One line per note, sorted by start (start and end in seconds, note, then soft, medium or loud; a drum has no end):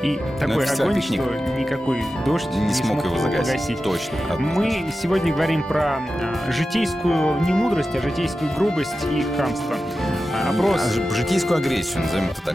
0.00 0.15 G2 soft
0.00 0.15 G2 medium
0.00 0.16 B3 soft
0.00 0.16 G4 soft
0.00 0.15 B4 medium
0.00 0.19 D5 medium
0.17 2.12 C3 medium
0.17 2.12 C3 soft
0.17 1.15 E4 medium
0.17 0.50 C5 medium
0.17 frame drum medium
0.51 0.84 D5 medium
0.84 1.15 E5 medium
1.16 2.12 E4 soft
1.16 2.17 E4 medium
1.16 2.12 G4 soft
1.16 1.81 C5 medium
1.16 frame drum soft
1.50 frame drum soft
1.82 2.16 B5 medium
1.82 frame drum soft
2.15 4.08 D3 soft
2.15 4.08 D3 medium
2.15 4.12 F4 medium
2.15 3.13 A5 medium
2.15 frame drum medium
3.14 4.08 A3 soft
3.14 4.09 D4 soft
3.14 4.09 F4 soft
3.14 3.47 G5 medium
3.14 frame drum soft
3.46 3.79 F5 medium
3.46 frame drum soft
3.78 4.11 E5 medium
3.78 frame drum soft
4.09 5.76 G3 medium
4.09 5.76 G3 soft
4.09 4.81 D4 medium
4.09 4.45 D5 medium
4.09 frame drum medium
4.44 4.78 E5 medium
4.77 5.10 F5 medium
5.09 6.04 B3 soft
5.09 6.03 D4 medium
5.09 6.04 D4 soft
5.09 6.04 G4 soft
5.09 5.78 D5 medium
5.09 frame drum soft
5.43 frame drum soft
5.76 6.10 A5 medium
5.76 frame drum soft
6.08 7.99 F3 medium
6.08 8.00 F3 soft
6.08 7.99 F4 medium
6.08 7.05 G#5 medium
6.08 frame drum medium
7.06 8.00 C4 soft
7.06 8.00 F4 soft
7.06 8.00 G#4 soft
7.06 7.38 G5 medium
7.06 frame drum soft
7.38 7.71 F5 medium
7.38 frame drum soft
7.70 8.04 E5 medium
7.70 frame drum soft
8.03 9.94 D3 soft
8.03 9.95 D3 medium
8.03 8.99 F4 medium
8.03 8.35 D5 medium
8.03 frame drum medium
8.36 8.67 E5 medium
8.67 9.02 F5 medium
9.00 9.95 D4 soft
9.00 9.99 F4 medium
9.00 9.95 F4 soft
9.00 9.95 A4 soft
9.00 9.66 D5 medium
9.00 frame drum soft
9.33 frame drum soft
9.66 frame drum soft
9.97 11.91 F3 medium
9.97 11.67 A4 medium
9.97 10.28 A5 medium
9.97 frame drum medium
10.30 10.62 G5 medium
10.62 11.92 F5 loud
10.96 11.91 C4 soft
10.96 11.91 F4 soft
10.96 11.91 A4 soft
10.96 frame drum soft
11.29 frame drum soft
11.63 frame drum soft
11.94 12.32 G3 medium
11.94 12.32 G3 soft
11.94 12.32 C4 soft
11.94 12.32 G4 soft
11.94 12.32 C5 medium
11.94 12.29 E5 medium
11.94 frame drum medium
12.27 12.32 D5 medium